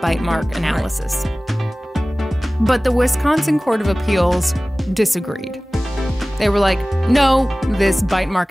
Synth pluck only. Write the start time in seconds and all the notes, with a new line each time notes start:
0.06 A3 C4 E4 F#4
0.30 A3 C4 E4 A4
1.95 A3 D4 F#4 A4
2.19 A3 D4 F#4 A4
3.84 A3 D4 F#4 A4
4.08 A3 D4 F#4 A4
5.73 C4 E4 G4 A4
5.97 C4 E4 G4 A4
7.62 C4 E4 G4 A4
7.86 C4 E4 G4 C5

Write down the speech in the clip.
bite mark analysis. But the Wisconsin Court of Appeals disagreed. They were like, no, this bite mark